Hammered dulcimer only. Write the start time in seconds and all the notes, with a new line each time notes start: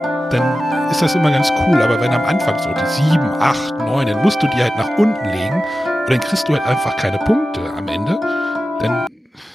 Already playing: E3 C4 G4
0.04 D4
0.38 C4
0.71 D4
1.39 E4
1.73 F4
2.07 E3
2.41 D4
2.76 C4
3.10 D4
3.80 E4
4.14 G4
4.48 E4
4.83 D4
5.51 E4
5.85 F4
6.19 E4
6.53 G4
6.87 E4
7.21 D4
7.87 E4
8.22 F4
8.55 E4
8.88 F4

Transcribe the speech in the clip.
dann ist das immer ganz cool. Aber wenn am Anfang so die sieben, acht, neun, dann musst du die halt nach unten legen und dann kriegst du halt einfach keine Punkte am Ende. Dann